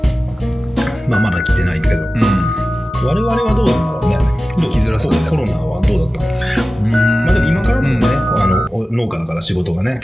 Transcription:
<<
  \new Staff \with { instrumentName = "Glockenspiel" } { \time 4/4 \key b \major \tempo 4 = 83 r4. fis'''4 r8 dis'''4 | cis'''8 b''2 r4. | r4. fis'''4. \tuplet 3/2 { dis'''8 dis'''8 e'''8 } | }
  \new Staff \with { instrumentName = "Nylon-string guitar" } { \time 4/4 \key b \major r8 ais8 cis'16 dis'16 fis'8 ais8 dis'8 e'16 fis'16 dis'8 | r8 b8 dis'8 gis'8 b8 dis'8 gis'8 dis'8 | r8 fis8 ais8 dis'8 fis8 ais8 dis'8 ais8 | }
  \new Staff \with { instrumentName = "Fingered electric bass" } { \clef bass \time 4/4 \key b \major b,,8 b,,4. fis,,8 gis,,8 ais,,8 ais,,8 | b,,8. b,,8 r16 b,,4 cis,8 dis,8 ais,,8 | b,,8 b,,4. fis,,8 gis,,8 ais,,8 ais,,8 | }
  \new DrumStaff \with { instrumentName = "Drums" } \drummode { \time 4/4 <hh bd>8 hh8 <hh sn>8 hh8 <hh bd>8 <hh bd>8 <hh sn>8 hh8 | hh8 hh16 bd16 <hh sn>8 hh16 <hh bd>16 hh16 sn16 <hh bd>8 <hh sn>16 hh16 hh8 | <hh bd>8 hh8 <hh sn>8 hh8 <hh bd>8 <hh bd>8 <hh sn>8 hh8 | }
>>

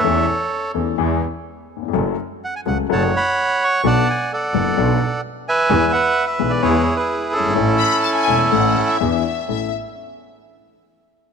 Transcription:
<<
  \new Staff \with { instrumentName = "Violin section" } { \time 4/4 \key a \major \tempo 4 = 127 r1 | r1 | r1 | r1 |
r8 b''8 a''16 gis''8. fis''8. e''4~ e''16 | e''8 r2. r8 | }
  \new Staff \with { instrumentName = "Bandoneon" } { \time 4/4 \key a \major << { e''8 r2. r8 | r4 fis''16 gis''16 fis''8 a''8 b''4 cis'''8 | a''8 gis''8 fis''2 r8 gis''8~ | gis''8 fis''8. e''8 d''16 cis''8. b'8. a'8~ |
a'2. r4 | r1 | } \\ { <a' cis''>4. r2 r8 | r2 <cis'' fis''>8 fis''4. | <d'' fis''>4 <a' d''>2 r8 <b' e''>8~ | <b' e''>8 b'4. <e' gis'>8. <e' gis'>8. <cis' e'>8~ |
<cis' e'>2. r4 | r1 | } >> }
  \new Staff \with { instrumentName = "Grand piano" } { \clef bass \time 4/4 \key a \major <e, e a cis' a'>8 r4 <e, e a cis' a'>8 <e, e gis b gis'>8 r4 r32 dis,32 e,32 f,32 | <fis, fis a cis' a'>8 r4 <cis, cis fis a cis' a'>8 <fis, fis a cis' a'>8 r4. | <b,, b, fis b d' a'>8 r4 <fis,, fis, fis b d' a'>8 <b,, b, fis b d' a'>8 r4. | <e, e gis b gis'>8 r4 <b,, b, e gis b gis'>8 <e, e gis b gis'>8 r4 r32 fis,,32 g,,32 gis,,32 |
<a,, a, e a cis' a'>8 r4 <e,, e, e a cis' a'>8 <a,, a, e a cis' a'>8 r8 <e, e b d' gis'>8 r8 | <a,, cis' e' a'>8 r2. r8 | }
  \new Staff \with { instrumentName = "Double bass" } { \clef bass \time 4/4 \key a \major e,8 r4 e,8 e,8 r4. | fis,,8 r4 cis,8 fis,,8 r4. | b,,8 r4 fis,,8 b,,8 r4. | e,8 r4 b,,8 e,8 r4 g,,8 |
a,,8 r4 e,,8 a,,8 r8 e,8 r8 | a,,8 r2. r8 | }
>>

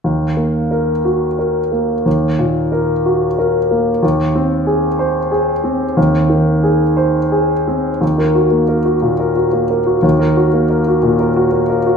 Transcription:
\new Staff \with { instrumentName = "Grand piano" } { \time 6/8 \key ees \dorian \tempo 4. = 60 ees,8 bes8 bes'8 ges'8 bes'8 bes8 | ees,8 bes,8 bes'8 ges'8 bes'8 bes8 | ees,8 c'8 aes'8 c''8 aes'8 c'8 | ees,8 ees8 aes'8 c''8 aes'8 c'8 |
ees,16 bes'16 ges'16 bes16 bes'16 ges'16 bes,16 bes'16 ges'16 bes16 bes'16 ges'16 | ees,16 bes'16 ges'16 bes16 bes'16 ges'16 bes,16 bes'16 ges'16 bes16 bes'16 ges'16 | }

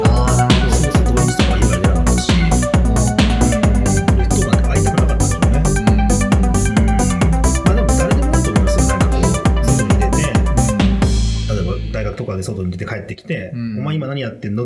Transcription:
<<
  \new Staff \with { instrumentName = "Synth pluck" } { \time 4/4 \key c \lydian \tempo 4 = 134 fis16 b16 fis'16 fis''16 fis16 fis''16 b16 d''16 fis16 b16 fis'16 fis''16 fis16 fis''16 b16 d''16 | fis16 b16 fis'16 fis''16 fis16 fis''16 b16 d''16 fis16 b16 fis'16 fis''16 fis16 fis''16 b16 d''16 | g16 b16 g'16 g''16 g16 g''16 b16 d''16 g16 b16 g'16 g''16 g16 g''16 b16 d''16 | g16 b16 g'16 g''16 g16 g''16 b16 d''16 g16 b16 g'16 g''16 g16 g''16 b16 d''16 |
g16 c'16 e'16 d''16 g16 d''16 c'16 c''16 g16 c'16 e'16 d''16 g16 d''16 c'16 c''16 | g16 c'16 e'16 d''16 g16 d''16 c'16 c''16 g16 c'16 e'16 d''16 g16 d''16 c'16 c''16 | g16 r16 g16 r2. r16 | r1 | }
  \new Staff \with { instrumentName = "Analog synth bass" } { \clef bass \time 4/4 \key c \lydian r8 b,,8 r8 b,,8 r8 b,,8 r8 b,,8 | r8 b,,8 r8 b,,8 r8 b,,8 r8 b,,8 | r8 g,,8 r8 g,,8 r8 g,,8 r8 g,,8 | r8 g,,8 r8 g,,8 r8 g,,8 r8 g,,8 |
r8 c,8 r8 c,8 r8 c,8 r8 c,8 | r8 c,8 r8 c,8 r8 c,8 r8 c,8 | a,,8 a,,2~ a,,8 r4 | r1 | }
  \new DrumStaff \with { instrumentName = "Drums" } \drummode { \time 4/4 <hh bd>16 hh16 hho16 hh16 <hh bd sn>8 hho16 hh16 <hh bd>16 hh16 hho16 hh16 <hh bd sn>16 hh16 hho16 hh16 | <hh bd>16 hh16 hho16 hh16 <hh bd sn>8 hho16 hh16 <hh bd>16 hh16 hho16 hh16 <hh bd sn>16 <hh sn>16 hho16 hh16 | <hh bd>16 hh16 hho16 hh16 <hh bd>8 hho16 hh16 <hh bd>16 hh16 hho16 hh16 <hh bd>16 hh16 hho16 hh16 | <hh bd>16 hh16 hho16 hh16 <hh bd>8 hho16 hh16 <hh bd>16 hh16 hho16 hh16 <hh bd>16 hh16 hho16 hh16 |
<hh bd>16 hh16 hho16 hh16 <hh bd>8 hho16 hh16 <hh bd>16 hh16 hho16 hh16 <hh bd>16 hh16 hho16 hh16 | <hh bd>16 hh16 hho16 hh16 <hh bd>8 hho16 hh16 <hh bd>16 hh16 hho16 hh16 <hh bd>16 hh16 hho16 hh16 | <bd sn>8 <cymc bd>8 r4 r4 r4 | r4 r4 r4 r4 | }
>>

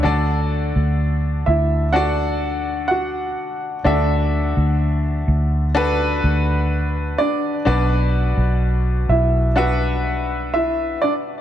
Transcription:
<<
  \new Staff \with { instrumentName = "Grand piano" } { \time 4/4 \key d \major \tempo 4 = 63 <d' d''>4. <e' e''>8 <fis' fis''>4 <fis' fis''>4 | <d' d''>2. r8 <d' d''>8~ | <d' d''>4. <e' e''>8 <fis' fis''>4 <e' e''>8 <d' d''>8 | }
  \new Staff \with { instrumentName = "Grand piano" } { \time 4/4 \key d \major <d' fis' a' d''>2 <d' fis' a' d''>2 | <d' fis' a' e''>2 <d' fis' a' b'>2 | <d' fis' b' d''>2 <d' fis' b' e''>2 | }
  \new Staff \with { instrumentName = "Grand piano" } { \clef bass \time 4/4 \key d \major d4. r2 r8 | d4. r2 r8 | b,4. r2 r8 | }
  \new Staff \with { instrumentName = "Fingered electric bass" } { \clef bass \time 4/4 \key d \major d,8. d,8. d,2 r8 | d,8. d,8. d,4 d,4 r8 | b,,8. b,,8. b,,2 r8 | }
>>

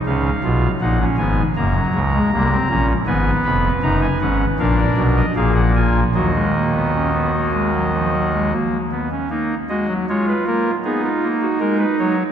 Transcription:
<<
  \new Staff \with { instrumentName = "Pipe organ" } { \time 4/4 \key fis \major \tempo 4 = 78 << { eis''4 fis''8 gis''8 ais''2 | \key ees \minor aes''8 ces'''8 bes''16 aes''16 ges''8 f''16 d''8 ees''16 f''16 ges''16 aes''8 | ees''2.~ ees''8 r8 | r8 ees''8 des''16 ces''16 bes'8 aes'16 f'8 ges'16 bes'16 ces''16 des''8 | } \\ { r1 | ces''2 bes'4 aes'8 f'8 | ges'2.~ ges'8 r8 | ees'8 ges'8 f'4 ees'2 | } >> }
  \new Staff \with { instrumentName = "Pipe organ" } { \clef bass \time 4/4 \key fis \major << { cis'8 eis'8 dis'16 cis'16 b8 ais16 fis8 gis16 ais16 bis16 cis'8 | \key ees \minor ces'4 ees'8 des'8 d'4 bes4 | ges16 aes16 bes16 ces'16 des'16 ces'16 bes16 aes16 ges16 f16 ges16 aes16 bes8 ces'16 des'16 | bes8 aes16 ges16 aes8 bes8 ces'8 bes8 aes8 ges8 | } \\ { <cis, cis>8 <b,, b,>8 <ais,, ais,>8 <gis,, gis,>8 <fis,, fis,>8 <cis, cis>8 <bis,, bis,>8 <ais,, ais,>8 | <aes,, aes,>8 <f,, f,>8 <ges,, ges,>8 <aes,, aes,>8 <bes,, bes,>8 <ces, ces>8 <bes,, bes,>4 | <ees, ees>2.~ <ees, ees>8 r8 | r1 | } >> }
>>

